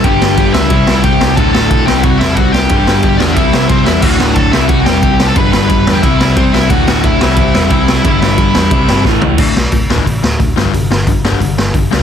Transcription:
0.04 picked electric bass G1, overdriven electric guitar G2 D3 G3, lead electric guitar G4 G5, kick, ride
0.21 picked electric bass G1, snare
0.37 picked electric bass G1, kick, ride
0.54 picked electric bass C#2, overdriven electric guitar G2 D3 G3, lead electric guitar E4 E5, snare
0.70 picked electric bass C2, overdriven electric guitar C3 G3 C4, kick, ride
0.87 picked electric bass C2, snare
1.03 picked electric bass C3, lead electric guitar G4 G5, kick, ride
1.20 picked electric bass C2, overdriven electric guitar C3 G3 C4, snare
1.36 picked electric bass D1, overdriven electric guitar D2 A2 D3, lead electric guitar A4 A5, kick, ride
1.52 picked electric bass D1, lead electric guitar A4 A5, snare
1.70 picked electric bass B1, kick, ride
1.86 picked electric bass C2, overdriven electric guitar C3 G3 C4, lead electric guitar G4 G5, snare
2.03 picked electric bass C2, lead electric guitar F#4 F#5, kick, ride
2.19 picked electric bass E1, lead electric guitar E4 E5, snare
2.35 picked electric bass C2, overdriven electric guitar C3 G3 C4, lead electric guitar F#4 F#5, kick, ride
2.52 lead electric guitar G4 G5, snare
2.69 picked electric bass G1, overdriven electric guitar G2 D3 G3, kick, ride
2.87 picked electric bass G1, snare
3.03 picked electric bass G1, kick, ride
3.17 picked electric bass E2, overdriven electric guitar D3 G3, lead electric guitar D4 D5, snare
3.22 overdriven electric guitar G2
3.33 picked electric bass C2, overdriven electric guitar C3, lead electric guitar E4 E5, kick, ride
3.38 overdriven electric guitar G3 C4
3.53 picked electric bass C2, snare
3.68 picked electric bass C3, lead electric guitar C4 C5, kick, ride
3.84 picked electric bass E2, overdriven electric guitar C3 G3 C4, lead electric guitar E4 E5, snare
4.01 picked electric bass D1, overdriven electric guitar D2 A2 D3, lead electric guitar F#4 F#5, kick, crash
4.19 picked electric bass D1, snare
4.34 picked electric bass D1, lead electric guitar A4 A5, kick, ride
4.52 picked electric bass C2, overdriven electric guitar C3 G3 C4, lead electric guitar E4 E5, snare
4.69 picked electric bass C2, lead electric guitar F#4 F#5, kick, ride
4.86 picked electric bass E1, lead electric guitar G4 G5, snare
5.02 picked electric bass C2, overdriven electric guitar C3 G3 C4, kick, ride
5.20 snare
5.27 lead electric guitar A4 A5
5.36 picked electric bass G1, overdriven electric guitar G2 D3 G3, lead electric guitar B4 B5, kick, ride
5.52 picked electric bass G1, lead electric guitar B4 B5, snare
5.69 picked electric bass G1, lead electric guitar B4 B5, kick, ride
5.86 picked electric bass E2, overdriven electric guitar G2 D3 G3, snare
5.93 lead electric guitar G4 G5
6.02 picked electric bass C2, overdriven electric guitar C3 G3, lead electric guitar E4 E5, kick, ride
6.06 overdriven electric guitar C4
6.20 picked electric bass C2, snare
6.36 picked electric bass C3, lead electric guitar C4 C5, kick, ride
6.53 picked electric bass C2, overdriven electric guitar C3 G3 C4, lead electric guitar E4 E5, snare
6.70 picked electric bass D1, overdriven electric guitar D2 A2 D3, lead electric guitar F#4 F#5, kick, ride
6.87 picked electric bass D1, lead electric guitar F#4 F#5, snare
7.04 picked electric bass D1, lead electric guitar E4 E5, kick, ride
7.20 picked electric bass C2, overdriven electric guitar C3 G3 C4, snare
7.36 picked electric bass C2, kick, ride
7.55 picked electric bass E1, snare
7.70 picked electric bass C2, overdriven electric guitar C3 G3 C4, kick, ride
7.88 snare
8.04 picked electric bass G1, overdriven electric guitar G2 D3 G3, kick, ride
8.22 picked electric bass G1, snare
8.38 picked electric bass G1, kick, ride
8.54 picked electric bass E2, overdriven electric guitar G2 D3 G3, snare
8.71 picked electric bass C2, overdriven electric guitar C3 G3 C4, kick, ride
8.89 picked electric bass G1, snare
9.05 picked electric bass A1, overdriven electric guitar A2 E3 A3, kick, snare
9.22 picked electric bass C#2, floor tom
9.38 picked electric bass D1, overdriven electric guitar D2 A2 D3, kick, crash
9.56 picked electric bass B1, overdriven electric guitar D2 A2, snare
9.72 picked electric bass D1, overdriven electric guitar D2 A2, kick, open hi-hat
9.90 picked electric bass D1, overdriven electric guitar D2 A2 D3, snare
9.98 kick
10.06 picked electric bass A1, overdriven electric guitar D2 A2, kick, open hi-hat
10.23 picked electric bass D1, overdriven electric guitar D2 A2, snare
10.39 picked electric bass D1, overdriven electric guitar D2 A2, kick, open hi-hat
10.56 picked electric bass G1, overdriven electric guitar G2 D3 G3, snare
10.65 kick
10.74 picked electric bass G1, overdriven electric guitar G2 D3, kick, open hi-hat
10.91 picked electric bass G1, overdriven electric guitar G2 D3, snare
11.07 picked electric bass G1, overdriven electric guitar G2 D3, kick, open hi-hat
11.24 picked electric bass G1, overdriven electric guitar G2 D3 G3, snare
11.32 kick
11.41 picked electric bass G1, overdriven electric guitar G2 D3, kick, open hi-hat
11.57 picked electric bass G1, overdriven electric guitar G2 D3, snare
11.74 picked electric bass G1, overdriven electric guitar G2 D3, kick, open hi-hat
11.90 picked electric bass C#2, overdriven electric guitar G2 D3 G3, snare

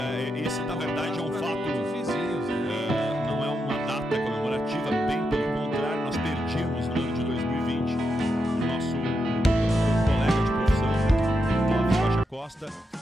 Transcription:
Already playing: grand piano B2, clean electric guitar D4 G4 B4
0.06 grand piano G3
0.45 clean electric guitar B3 D4 G4 B4, grand piano B3
0.86 clean electric guitar B3 D4 G4 B4, grand piano D4
1.27 grand piano G3
1.47 clean electric guitar D4 G4 B4
1.66 clean electric guitar B3 D4 G4 B4, grand piano D4
2.07 grand piano B3, clean electric guitar B3 D4 G4 B4, nylon-string guitar F4
2.48 grand piano G3, clean electric guitar B3 D4 G4 B4
2.69 clean electric guitar D4 G4 B4
2.88 clean electric guitar D3 A3 D4 E4 F#4, grand piano D3, nylon-string guitar E4
3.09 clean electric guitar D4 E4 F#4
3.30 grand piano A3
3.70 clean electric guitar D3 A3 D4 E4 F#4, grand piano D4
4.10 clean electric guitar A3 D4 E4 F#4, grand piano A3, nylon-string guitar A4
4.51 grand piano D4
4.71 clean electric guitar D4 E4 F#4
4.90 clean electric guitar A3 D4 E4 F#4, grand piano A3, nylon-string guitar F#4
5.31 clean electric guitar D3 A3 D4 E4 F#4, grand piano D4, nylon-string guitar A4
5.71 clean electric guitar A3 D4 E4 F#4, grand piano A3, nylon-string guitar G#4
5.92 clean electric guitar D4 E4 F#4
6.13 clean electric guitar E2 E3 G#3 B3 E4 G#4, grand piano E2
6.34 clean electric guitar G#3 B3 E4 G#4
6.55 grand piano B2
6.95 clean electric guitar E2 E3 G#3 B3 E4 G#4, grand piano E3
7.36 clean electric guitar G#3 B3 E4 G#4, grand piano G#3
7.80 grand piano B2
7.99 clean electric guitar G#3 B3 E4 G#4
8.19 clean electric guitar G#3 B3 E4 G#4, grand piano G#3
8.60 clean electric guitar E2 E3 G#3 B3 E4 G#4, grand piano E3
9.03 grand piano B2, clean electric guitar G#3 B3 E4 G#4
9.25 clean electric guitar G#3 B3 E4 G#4
9.45 fretless electric bass A1, clean electric guitar A2 E3 G3 C4 E4, grand piano A3, nylon-string guitar E4, analog synth pad C5 G5 A5 E6, kick, floor tom, crash
9.88 grand piano A3
10.06 fretless electric bass A1, clean electric guitar G3 C4 E4, floor tom
10.27 clean electric guitar A2 E3 G3 C4 E4, grand piano A3, nylon-string guitar G4, snare
10.68 fretless electric bass G1, clean electric guitar E3 G3 C4 E4, grand piano A3, kick, floor tom
10.87 clean electric guitar G3 C4 E4
11.09 grand piano A3, nylon-string guitar E4, kick, floor tom
11.28 clean electric guitar G3 C4 E4
11.49 fretless electric bass B1, clean electric guitar E3 G3 C4 E4
11.71 nylon-string guitar F4
11.89 fretless electric bass A1, clean electric guitar A2 E3 G3 C4 E4, nylon-string guitar G4, snare

